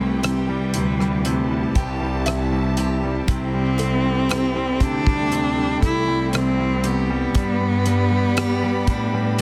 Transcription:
Already playing: C2 C3 G3 A3 E4 G4 B4 G5
0.23 C3 G3 G4, cross-stick, closed hi-hat
0.49 G3
0.74 D2 C3 E4, closed hi-hat
1.00 G3, cross-stick
1.25 C3 G3 A5, closed hi-hat
1.51 G3
1.75 C2 C3 G4 G5, kick, closed hi-hat
2.01 G3
2.26 C3 E4 E5, cross-stick, closed hi-hat
2.52 G3
2.77 C3 G4, closed hi-hat
3.03 G3
3.28 C2 C3 C4 A4 G5, kick, closed hi-hat
3.54 G3
3.78 A3 E4, closed hi-hat
4.05 G3
4.29 C3 G4, cross-stick, closed hi-hat
4.56 G3
4.80 D2 C3 D4 E4, kick, closed hi-hat
5.07 G3, kick, cross-stick
5.32 C3 A3, closed hi-hat
5.57 G3
5.82 C2 A3 E4 G4, kick, closed hi-hat
6.08 G3
6.33 C3 C4 E4, cross-stick, closed hi-hat
6.60 G3
6.84 C3 B3 G4, closed hi-hat
7.10 G3
7.34 G2 G3 G4 B4 D5 B5, kick, closed hi-hat
7.61 G3
7.86 G3 D4, closed hi-hat
8.11 G3
8.37 G3 G4, cross-stick, closed hi-hat
8.63 G3
8.87 A2 G3 D4, kick, closed hi-hat
9.14 G3

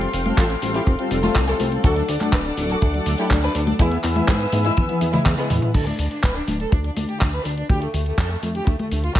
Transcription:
Already playing: A4 F5 G5 C6
0.01 C4, closed hi-hat, cabasa
0.13 F1 C4, open hi-hat
0.25 G3 C4 F4 A4, closed hi-hat, high conga, cabasa
0.37 A1 F4 A4, kick, clap, closed hi-hat, cabasa
0.50 C4, closed hi-hat, cabasa
0.62 A1 G3 C4 F4 A4, open hi-hat
0.74 E4 G4, closed hi-hat, cabasa
0.86 F1 C4, kick, closed hi-hat, cabasa
0.99 G3 C4 F4 A4, closed hi-hat, cabasa
1.11 F1 C4, open hi-hat
1.23 G3 A3 C4 F4 A4, closed hi-hat, high conga, cabasa
1.35 C2 C4, kick, clap, closed hi-hat, cabasa
1.47 G3 C4 F4 A4, closed hi-hat, cabasa
1.60 C2 C4, open hi-hat, high conga
1.72 C4, closed hi-hat, cabasa
1.84 D2 F#3 A3 D4 F#4 A4 D5 F#5 D6, kick, closed hi-hat, cabasa
1.96 D4, closed hi-hat, cabasa
2.08 D2 D4, open hi-hat
2.21 F#3 A3 D4 A4, clap, closed hi-hat, high conga, cabasa
2.32 D1 D4 B4, kick, clap, closed hi-hat, cabasa
2.45 D4, closed hi-hat, cabasa
2.57 D1 F#3 A3 D4 A4, open hi-hat
2.69 F#4 A4, closed hi-hat, cabasa
2.82 D2 D4, kick, closed hi-hat, cabasa
2.94 F#3 A3 D4 A4, closed hi-hat, cabasa
3.06 D2 D4, open hi-hat
3.18 F#3 A3 D4 E4 G4 A4, closed hi-hat, cabasa
3.30 D2 D4, kick, clap, closed hi-hat, cabasa
3.43 F#3 A3 D4 A4 B4, closed hi-hat, cabasa
3.55 D2 D4, open hi-hat
3.67 D4, closed hi-hat, high conga, cabasa
3.79 E2 E3 G#3 B3 E4 G#4 B4 E5 G#5 E6, kick, closed hi-hat, cabasa
3.91 B3, closed hi-hat, cabasa
4.04 E2 B3, clap, open hi-hat
4.16 E3 B3 E4 G#4 E5, closed hi-hat, high conga, cabasa
4.28 G#2 E4 G#4, kick, clap, closed hi-hat, cabasa
4.40 B3, closed hi-hat, cabasa
4.52 G#2 E3 B3 E4 G#4 E5, open hi-hat, high conga
4.65 G#3 E4, closed hi-hat, cabasa
4.77 E2 B3, kick, closed hi-hat, high tom, cabasa
4.89 E3 B3 E4 G#4 E5, closed hi-hat, high tom, cabasa
5.01 E2 B3, open hi-hat
5.13 E3 G#3 B3 E4 G#4 E5, closed hi-hat, mid tom, high conga, cabasa
5.26 E2 B3, kick, clap, closed hi-hat, mid tom, cabasa
5.38 E3 G#3 B3 E4 G#4 E5, closed hi-hat, cabasa
5.50 E2 B3, mid tom, open hi-hat
5.62 B3, closed hi-hat, mid tom, cabasa
5.74 D2 A4, kick, closed hi-hat, crash
5.87 D4, closed hi-hat, high conga
5.99 D2 D4, open hi-hat
6.11 D3 D4 F4 A4 F5, closed hi-hat
6.23 D1 B4, kick, clap, closed hi-hat
6.35 D4, closed hi-hat
6.48 D1 D4, open hi-hat, high conga
6.60 A4, closed hi-hat
6.72 D2 D4, kick, closed hi-hat
6.84 D3 D4 F4 A4 F5, closed hi-hat
6.96 D2 D4, open hi-hat, high conga
7.08 D3 D4 F4 G4 A4 F5, closed hi-hat
7.21 D2 D4, kick, clap, closed hi-hat
7.33 D3 F4 B4, closed hi-hat
7.45 D2 D4, open hi-hat
7.57 D4, closed hi-hat
7.69 D2 D3 D4 F4 G4, kick, closed hi-hat
7.82 A3, closed hi-hat
7.94 D2 A3, open hi-hat
8.06 D3 A3 D4 F4, closed hi-hat
8.18 F2 A4, kick, clap, closed hi-hat
8.30 A3, closed hi-hat
8.43 F2 D3 A3 D4 F4, open hi-hat, high conga
8.55 G4, closed hi-hat
8.67 D2 A3, kick, closed hi-hat
8.79 D3 A3 F4, closed hi-hat, high conga
8.91 D2 A3, open hi-hat
9.04 D3 D4 F4 A4 F5, closed hi-hat
9.15 C2 A3, kick, clap, closed hi-hat

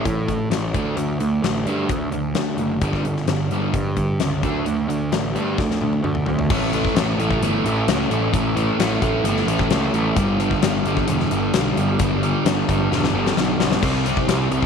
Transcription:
0.05 A2 E3, kick, closed hi-hat
0.28 A2 E3, kick, closed hi-hat
0.50 A1 A2 E3, snare, closed hi-hat
0.74 D2 D3 A3 D4, kick, closed hi-hat
0.97 D2 D3 A3, closed hi-hat
1.19 D2 D3 A3, closed hi-hat
1.42 A1 D3 A3, snare, closed hi-hat
1.65 G2 D3 A3 D4, closed hi-hat
1.89 D2 D3 A3, kick, closed hi-hat
2.11 D2 D3 A3, closed hi-hat
2.35 D2 D3 A3, snare, closed hi-hat
2.58 F#1 D3 A3, closed hi-hat
2.81 G1 G2 D3 G3, kick, closed hi-hat
2.93 kick
3.05 G1 G2 D3, closed hi-hat
3.17 snare
3.28 G1 G2 D3, snare, closed hi-hat
3.51 G1 G2 D3 G3, closed hi-hat
3.74 G2 D3, kick, closed hi-hat
3.97 G2 D3, kick, closed hi-hat
4.20 C#2 G2 D3, snare, closed hi-hat
4.43 D2 D3 A3 D4, kick, closed hi-hat
4.66 D2 D3 A3, closed hi-hat
4.89 D2 D3 A3, closed hi-hat
5.12 A1 D3 A3, snare, closed hi-hat
5.35 G2 D3 A3 D4, closed hi-hat
5.58 D2 D3 A3, kick, snare
5.71 snare
5.81 D2 D3 A3, high tom
5.93 high tom
6.04 D2 D3 A3, mid tom
6.15 mid tom
6.26 D2 D3 A3, floor tom
6.39 floor tom
6.50 A1 A2 E3 A3, kick, crash
6.73 A2 E3 A3, closed hi-hat
6.85 kick
6.95 A1 A2 E3 A3, snare, closed hi-hat
7.18 A1 A2 E3 A3, closed hi-hat
7.31 kick
7.42 G1 A2 E3 A3, closed hi-hat
7.64 A1 A2 E3 A3, closed hi-hat
7.88 C#2 A2 E3 A3, snare, closed hi-hat
8.10 A1 A2 E3 A3, closed hi-hat
8.32 A1 A2 E3 A3, kick, closed hi-hat
8.55 A2 E3 A3, closed hi-hat
8.78 A1 A2 E3 A3, snare, closed hi-hat
9.02 A1 A2 E3 A3, kick, closed hi-hat
9.24 G1 A2 E3 A3, closed hi-hat
9.37 snare
9.47 A1 A2 E3 A3, closed hi-hat
9.59 kick
9.70 C#2 A2 E3 A3, snare, closed hi-hat
9.93 A1 A2 E3 A3, closed hi-hat
10.16 G1 G2 D3 G3, kick, closed hi-hat
10.39 G2 D3 G3, closed hi-hat
10.51 kick
10.62 G1 G2 D3 G3, snare, closed hi-hat
10.85 G1 G2 D3 G3, closed hi-hat
10.97 kick
11.08 E1 G2 D3 G3, closed hi-hat
11.20 snare
11.31 G1 G2 D3 G3, closed hi-hat
11.54 B1 G2 D3 G3, snare, closed hi-hat
11.77 G1 G2 D3 G3, closed hi-hat
11.99 G1 G2 D3 G3, kick, closed hi-hat
12.22 G2 D3 G3, closed hi-hat
12.45 G1 G2 D3 G3, snare, closed hi-hat
12.68 G1 G2 D3 G3, kick, closed hi-hat
12.91 E1 G2 D3 G3, snare
13.04 snare
13.14 G1 G2 D3 G3
13.26 snare
13.36 B1 G2 D3 G3, snare
13.60 B1 G2 D3 G3, snare
13.71 snare
13.82 C2 C3 G3 C4, kick, splash, crash
14.05 C3 G3 C4, closed hi-hat
14.17 kick
14.28 C2 C3 G3 C4, snare, closed hi-hat
14.51 C2 C3 G3 C4, closed hi-hat

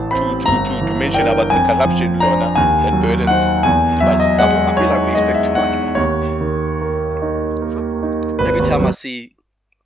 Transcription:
Already playing: A1 E3 A5
0.11 C4 C5 B5
0.46 G1 A#5
0.81 E3
1.14 D4 A#4 G5
1.50 F2 G#5
1.86 F3
2.20 D4 C5 A#5
2.56 D#2 G#5
2.93 F#3
3.27 D#4 C5 F#5
3.63 E2 G#5
4.00 F#3 E5
4.20 D#5
4.39 G#3 F#5
4.77 D#4 C#5
5.15 G#3 D#5
5.34 E5
5.55 D#4 F#5
5.95 D#2 C#5
6.41 D#3
6.81 A#3
7.22 D#4
7.62 A#3
8.03 D#4
8.39 G#1 B4
8.60 D#2
8.80 F#3

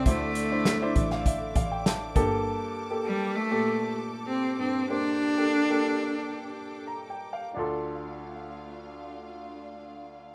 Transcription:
Already playing: D4 E4 G4 A4 D5 E5 D6
0.06 D2 D3 A3 D4 E4 C5, kick, closed hi-hat
0.35 closed hi-hat
0.51 D4 E4 C5
0.65 snare, closed hi-hat
0.82 D4 E4 C5
0.96 A1, kick, closed hi-hat
1.11 F5, snare
1.26 E5, kick, closed hi-hat
1.55 A1 F5, kick, closed hi-hat
1.72 G5
1.86 A5, snare, closed hi-hat
2.15 G1 G2 A#3 G4 A4 A5, kick, closed hi-hat
2.90 A#3 G4 A4
3.05 G3
3.35 A3
3.51 A#2 G4 A4
4.27 C4
4.57 G2 C4 G5
4.90 A#3 D4 G4 C5
5.37 A#3 G4 A4
5.70 A#3 G4 A4
6.87 A#5
7.10 G5
7.33 F5
7.54 D2 A3 D4 F4 D5 F5
7.59 A4

